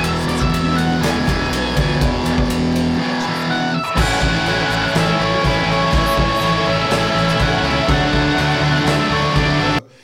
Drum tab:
CC |----------------|----------------|x---x---x---x---|x---x---x---x---|
RD |x-x-x-x-x-x-x-x-|x-x-x-x---------|----------------|----------------|
SD |--------o-------|----------------|--------o-------|--------o-o-----|
BD |---o------o---o-|o--o------------|o-o---------o---|o-o---------o---|

CC |x---x---x---x---|
RD |----------------|
SD |--------o-------|
BD |o-o---------o---|